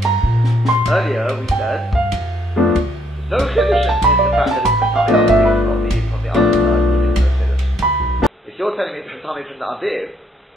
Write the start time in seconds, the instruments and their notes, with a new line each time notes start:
Already playing: upright bass G2
0.02 grand piano A#5, ride
0.23 upright bass A#2, kick
0.44 snare
0.65 grand piano C6, snare
0.85 upright bass A2, kick, hi-hat pedal, ride
1.29 ride
1.48 upright bass G2, grand piano G5, kick, ride
1.93 grand piano F5, kick
2.12 upright bass F2, kick, hi-hat pedal, ride
2.56 grand piano F3 A3 B3 D4
2.75 upright bass D2, kick, ride
3.39 upright bass C2, kick, hi-hat pedal, ride
3.58 grand piano D5
3.72 grand piano F5
3.83 ride
3.89 grand piano A5
4.02 upright bass B1, grand piano B5, kick, ride
4.19 grand piano D5
4.33 grand piano F5
4.45 muted upright bass stroke, snare
4.51 grand piano A5
4.65 upright bass A1, grand piano B5, kick, hi-hat pedal, ride
4.82 grand piano G5
4.96 grand piano F5
5.08 grand piano F3 A3 B3 D4, ride
5.14 grand piano D#5
5.27 upright bass G1, grand piano E5, kick, ride
5.45 grand piano B4
5.90 upright bass A1, kick, hi-hat pedal, ride
6.34 grand piano F3 A3 B3 D4, ride
6.53 upright bass B1, kick, ride
7.16 upright bass C2, kick, hi-hat pedal, ride
7.59 ride
7.79 upright bass D2, grand piano B5, kick, ride
7.99 upright bass B1
8.20 upright bass G1, grand piano F3 A3 B3 D4 A5, snare